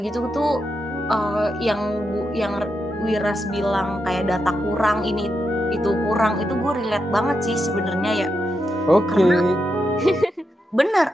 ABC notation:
X:1
M:3/4
L:1/8
Q:1/4=106
K:Ebm
V:1 name="Trumpet"
b2 g2 g2 | e e3 a2 | f6 | e g a3 z |
[K:F#] f6 | d2 d4 |]
V:2 name="Flugelhorn"
G A B G G2 | A2 A4 | B B A B3 | B2 A2 G c |
[K:F#] A G F z A2 | B2 B2 d2 |]
V:3 name="French horn"
B,3 D E G | C2 C B, A,2 | B,3 =D E F | B,2 B, A, G, z |
[K:F#] A,3 C D E | D3 F G A |]
V:4 name="Trombone" clef=bass
E,6 | A,2 G,2 F, E, | F,2 F,2 A,2 | G,2 F,2 E, z |
[K:F#] C,2 D, E, F,2 | F, E, D, C, B,,2 |]
V:5 name="Bass trombone" clef=bass
E,,6 | E,,6 | =D,,6 | E,,4 F,, z |
[K:F#] F,,6 | F,,6 |]